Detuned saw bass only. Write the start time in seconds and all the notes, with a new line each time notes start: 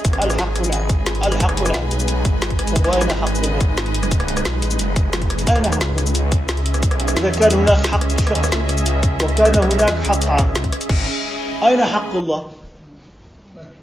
0.05 G#1
0.22 A1
0.39 G#1
1.33 G1
1.60 F#1
1.74 B1
1.91 B1
2.25 G#1
2.76 G#1
2.93 A1
3.10 G#1
4.45 B1
4.62 A1
4.79 F#1
5.47 C#2
5.64 D#2
5.81 C#2
6.75 C2
7.02 B1
7.17 E2
7.34 E2
7.67 C#2
8.18 C#2
8.35 D#2
8.52 C#2
9.46 C2
9.73 B1
9.88 E2
10.05 C#2
10.55 C#2
10.89 G#1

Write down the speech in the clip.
الحق العام. الحق العام. طب وأين حق الله؟ أين حق الله؟ إذا كان هناك حق شخصي وكان هناك حق عام أين حق الله؟